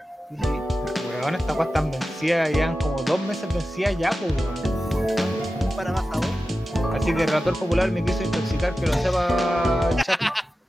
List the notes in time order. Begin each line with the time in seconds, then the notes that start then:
0.42 B3 F#4 A4 D5, kick, closed hi-hat
0.70 kick, closed hi-hat
0.87 closed hi-hat
0.96 snare, clap, closed hi-hat
1.23 closed hi-hat
1.40 kick, closed hi-hat
1.49 closed hi-hat
1.75 kick, closed hi-hat
1.93 closed hi-hat
2.02 snare, clap, closed hi-hat
2.28 closed hi-hat
2.45 closed hi-hat
2.53 B3 E4 G#4 C#5, kick, closed hi-hat
2.80 kick, closed hi-hat
2.98 closed hi-hat
3.07 snare, clap, closed hi-hat
3.34 closed hi-hat
3.50 kick, closed hi-hat
3.60 closed hi-hat
3.86 kick, closed hi-hat
4.03 closed hi-hat
4.12 snare, clap, closed hi-hat
4.30 kick
4.38 B3 E4 G#4 E5, kick, closed hi-hat
4.56 closed hi-hat
4.63 F#1 A3 E4 F#4 C#5, kick, closed hi-hat
4.91 F#1, kick, closed hi-hat
5.09 closed hi-hat
5.18 F#2, snare, clap, closed hi-hat
5.44 F#2, closed hi-hat
5.61 F#2, kick, closed hi-hat
5.71 closed hi-hat
5.88 F#1
5.97 kick, closed hi-hat
6.14 A1, closed hi-hat
6.23 F#1, snare, clap, closed hi-hat
6.49 A1, closed hi-hat
6.66 closed hi-hat
6.75 A1 A3 E4 G#4 C5, kick, closed hi-hat
6.83 C#5
7.02 kick, closed hi-hat
7.19 B1, closed hi-hat
7.28 snare, clap, closed hi-hat
7.45 B1
7.55 closed hi-hat
7.72 A1, kick, closed hi-hat
7.81 A2, closed hi-hat
7.98 A1
8.07 A3 E4 G#4 C#5, kick, snare, closed hi-hat
8.25 A1, closed hi-hat
8.34 A2, snare, clap, closed hi-hat
8.51 A1, kick
8.60 kick, closed hi-hat
8.77 C2, closed hi-hat
8.86 B1, kick, closed hi-hat, crash
9.13 closed hi-hat
9.29 B3 F#4 A4 D5, kick, closed hi-hat
9.39 snare, clap, closed hi-hat
9.56 B1
9.64 B1 B3 F#4 A4 E5, kick, closed hi-hat
9.82 kick, closed hi-hat
9.91 B2, kick, closed hi-hat